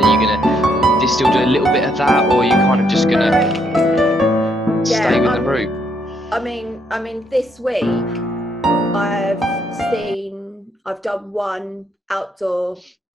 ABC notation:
X:1
M:3/4
L:1/16
Q:1/4=73
K:D
V:1 name="Upright piano"
b2 a c' b2 a2 f2 g a | g3 e f2 e d c4 | d8- d2 z2 | [K:Bb] z4 b4 g2 f2 |]
V:2 name="Upright piano"
D,,2 [F,A,D]4 [F,A,D]4 [F,A,D]2 | [G,,,G,,]2 [E,B,E]4 [E,B,E]2 A,,2 [E,A,E]2 | [D,,F,A,D]12 | [K:Bb] [B,,,B,,]4 [F,B,D]8 |]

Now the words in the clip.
Are you going to still do a little bit of that, or are you kind of just going to no. yeah, stay with um, the route? I mean, I mean, this week I've seen, I've done one outdoor